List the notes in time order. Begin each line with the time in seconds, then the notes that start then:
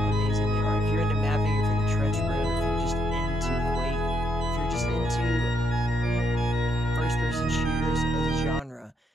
Already playing: G#1 G#2
0.12 B5
0.29 D#4 G#4
0.46 D#5
0.63 D#4 G#4
0.80 D#3 D#5
0.96 D#4 G#4
1.14 D#5
1.30 D#4 G#4
1.45 B5
1.62 D#4 G#4
1.79 D#5
1.96 D#4 G#4
2.12 E1 E2 E5
2.28 G#4
2.44 B5
2.60 G#4
2.77 G#5
2.94 G#4
3.11 B5
3.27 G#4
3.42 B2 E5
3.58 G#4
3.75 B5
3.92 G#4
4.08 G#5
4.24 G#4
4.41 B5
4.57 G#4
4.72 A#1 A#2 D5
4.89 A#4
5.05 G#5
5.21 A#4
5.38 A#5
5.54 A#4
5.71 G#5
5.87 A#4
6.03 F3 D5
6.19 A#4
6.37 G#5
6.52 A#4
6.68 A#5
6.84 A#4
7.01 G#5
7.16 A#4
7.32 D#1 D#2 D#5
7.49 A#4
7.65 G5
7.82 A#4
7.96 A#5
8.13 A#4
8.28 G5
8.45 A#4